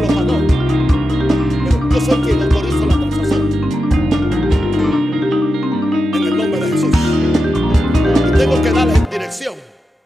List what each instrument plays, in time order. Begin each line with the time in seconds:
Already playing: picked electric bass A#1, clean electric guitar G2 G3 A#3 D#4
0.09 marimba D4, clean electric guitar A#4, snare, closed hi-hat
0.19 marimba F4
0.29 picked electric bass D#2, clean electric guitar A#3, marimba D#4, closed hi-hat
0.39 marimba G4
0.49 picked electric bass C2, clean electric guitar C3 G4, kick, snare, closed hi-hat
0.60 marimba F4
0.69 marimba D#4, closed hi-hat
0.74 clean electric guitar A#3
0.80 marimba C4
0.89 picked electric bass C2, clean electric guitar C3, marimba D4, kick, closed hi-hat
0.94 clean electric guitar A#4
1.09 clean electric guitar A#3, marimba D#4, snare, closed hi-hat
1.21 marimba G4
1.29 clean electric guitar G3, marimba D#4, snare, closed hi-hat
1.40 marimba D4
1.50 clean electric guitar A#3, closed hi-hat
1.60 marimba C4
1.70 picked electric bass C2, clean electric guitar G2, marimba A#3, kick, closed hi-hat
1.81 marimba D4
1.91 picked electric bass C2, marimba D#4, clean electric guitar D#4, kick, closed hi-hat
2.11 marimba D4, clean electric guitar A#4, snare, closed hi-hat
2.23 marimba F4
2.30 picked electric bass C2, clean electric guitar A#3, marimba D#4, kick, closed hi-hat
2.41 marimba G4
2.50 picked electric bass C2, clean electric guitar C3 G4, kick, closed hi-hat
2.63 marimba F4
2.70 picked electric bass D2, clean electric guitar A#3, marimba D#4, closed hi-hat
2.83 marimba C4
2.90 picked electric bass G1, clean electric guitar G2 A#4, marimba D4, kick, closed hi-hat
3.11 clean electric guitar A#3, marimba D#4, closed hi-hat
3.23 marimba G4
3.31 clean electric guitar G3, marimba D#4, snare, closed hi-hat
3.42 marimba D4
3.51 clean electric guitar A#3, closed hi-hat
3.63 marimba C4
3.71 clean electric guitar D3, marimba A#3, closed hi-hat
3.83 marimba D4
3.91 picked electric bass F1, marimba D#4, clean electric guitar F4, kick, closed hi-hat
4.11 marimba D4, clean electric guitar A#4, snare, closed hi-hat
4.22 marimba F4
4.32 picked electric bass A#1, clean electric guitar A#3, marimba D#4, closed hi-hat
4.43 marimba G4
4.51 picked electric bass G1, clean electric guitar G2 A#4, kick, snare, closed hi-hat
4.63 marimba F4
4.73 clean electric guitar A#3, marimba D#4, closed hi-hat
4.84 marimba D4
4.91 clean electric guitar C3 A#4, marimba D4
5.12 clean electric guitar A#3, marimba D#4
5.22 marimba G4
5.31 clean electric guitar G3, marimba D#4
5.42 marimba D4
5.54 clean electric guitar A#3
5.63 marimba C4
5.72 clean electric guitar G2, marimba A#3
5.82 marimba D4
5.92 marimba D#4, clean electric guitar D#4
6.13 marimba D4, clean electric guitar G4
6.22 marimba F4, clean electric guitar A#4
6.32 clean electric guitar A#3, marimba D#4
6.42 marimba G4
6.53 clean electric guitar C3
6.61 marimba F4
6.72 clean electric guitar D3, marimba D#4
6.83 marimba C4
6.93 picked electric bass D#2, clean electric guitar D#3 G3 D4 D#4 G4, marimba A#3, kick, crash
7.05 marimba F4
7.13 clean electric guitar G3, marimba D#4, closed hi-hat
7.24 marimba F4
7.34 clean electric guitar D4, snare, closed hi-hat
7.44 marimba G4
7.54 picked electric bass A#1, marimba D4, clean electric guitar G4, closed hi-hat
7.63 marimba A#3
7.74 picked electric bass D#2, clean electric guitar D4, kick, closed hi-hat
7.84 marimba C4
7.94 picked electric bass A#1, marimba D#4, clean electric guitar D#4, kick, snare, closed hi-hat
8.05 marimba G4
8.14 marimba D4, clean electric guitar D4, snare, closed hi-hat
8.24 marimba F4
8.33 picked electric bass D#2, marimba G4, clean electric guitar G4, kick, closed hi-hat
8.54 clean electric guitar D#3, marimba D#4, closed hi-hat
8.64 marimba F4
8.74 clean electric guitar G3, marimba D#4, closed hi-hat
8.94 picked electric bass G#1, clean electric guitar G#2, marimba A#3, kick, closed hi-hat